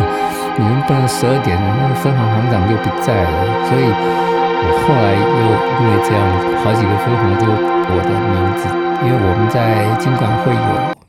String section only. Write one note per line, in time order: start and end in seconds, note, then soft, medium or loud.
0.00 10.93 F3 medium
0.00 10.93 C4 medium
0.00 2.08 D#4 medium
0.00 3.02 G#4 medium
0.00 10.93 G5 medium
1.74 10.93 F4 medium
2.69 8.61 A#4 medium
8.87 10.93 D#4 medium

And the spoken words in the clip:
你们不能十二点那个分行行长就不在了。所以我后来又因为这样，好几个分行就我的名字，因为我们在经管会有